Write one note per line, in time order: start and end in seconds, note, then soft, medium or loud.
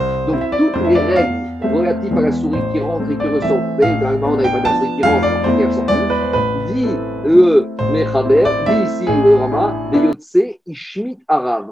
0.00 0.32 C2 medium
0.00 0.43 C5 loud
0.32 0.72 C4 medium
0.32 0.72 E4 medium
0.41 0.53 E5 medium
0.52 0.75 D5 loud
0.74 1.17 F2 medium
0.74 1.14 A3 medium
0.74 1.15 D4 medium
0.74 0.85 C5 medium
0.85 0.96 E5 medium
0.95 1.18 D5 loud
1.16 1.63 E2 medium
1.16 1.64 F5 loud
1.62 2.07 A3 medium
1.62 2.07 C4 medium
1.62 2.33 E5 medium
2.10 2.54 E2 medium
2.10 2.52 E3 soft
2.10 2.52 G#3 soft
2.10 2.52 B3 soft
2.53 2.99 A1 medium
2.53 3.21 C5 medium
3.00 3.40 A3 medium
3.00 3.40 C4 medium
3.20 3.43 D5 medium
3.42 3.80 E3 soft
3.42 3.80 A3 medium
3.42 3.80 C4 medium
3.42 3.83 E5 loud
3.82 4.23 A1 medium
3.82 4.45 F5 loud
4.24 4.62 B3 medium
4.24 4.62 D4 medium
4.44 4.65 G5 loud
4.65 5.01 F3 medium
4.65 5.01 B3 medium
4.65 5.02 D4 medium
4.65 5.04 A5 loud
5.03 5.44 F2 medium
5.03 5.41 F3 medium
5.03 5.42 A3 medium
5.03 5.42 D#4 medium
5.03 5.23 F5 loud
5.23 5.45 D5 loud
5.44 5.88 E2 medium
5.44 5.86 A3 medium
5.44 5.86 E4 medium
5.44 5.89 C5 loud
5.88 6.34 E2 medium
5.88 6.31 G#3 medium
5.88 6.32 B3 medium
5.88 6.32 E4 medium
5.88 6.11 D5 loud
6.10 6.22 B4 loud
6.22 6.35 C5 medium
6.33 6.84 A1 medium
6.33 6.84 B4 loud
6.83 7.30 C4 medium
6.83 7.30 E4 medium
6.83 7.57 A4 medium
7.34 7.76 A3 soft
7.34 7.76 C4 soft
7.34 7.77 E4 soft
7.79 8.24 A1 medium
7.79 8.47 C5 loud
8.25 8.65 C4 medium
8.25 8.65 E4 medium
8.45 8.68 D5 loud
8.66 9.04 A3 medium
8.66 9.04 C4 medium
8.66 9.05 E4 medium
8.66 9.08 E5 loud
9.07 9.50 A1 medium
9.07 10.13 G#4 loud
9.51 9.90 D4 medium
9.51 9.90 E4 medium
9.94 10.13 B3 medium
9.94 10.13 D4 medium
9.94 10.13 E4 medium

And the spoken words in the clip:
Donc, toutes les règles relatives à la souris qui rentre et qui ressort, vous savez, dans le on n'avait pas de la souris qui rentre, qui est ressortie, dit le Mechaber, dit ici le Rama, Veyotse Ishmit Arav.